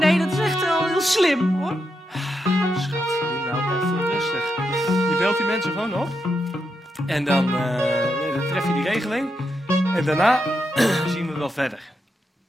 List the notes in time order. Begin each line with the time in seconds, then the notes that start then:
Already playing: F#4
0.03 F#3
0.32 C#3
0.80 D#3
1.40 F#3
1.71 D#3
2.15 C#3
2.46 F#3 G#4
2.62 F#4
2.76 C#3
2.92 A#4
3.22 D#3
3.52 C#3 G#4
3.67 F#4
3.82 F3
3.97 A#4
4.13 D#3
4.57 C#3 G#4
4.73 A#4
4.88 F#3
5.64 D#3
5.95 C#3
6.25 F3
6.54 D#3
6.99 C#3
7.29 F#3 A#4
7.47 G#4
7.58 C#3
7.79 C#5
8.04 D#3
8.35 C#3 A#4
8.52 G#4
8.64 F3
8.95 D#3
9.39 C#3
9.69 F#3 C#5
9.85 A#4
9.99 C#3
10.12 D#5
10.46 D#3
10.73 C#3 C#5
10.89 A#4
11.05 F3
11.36 D#3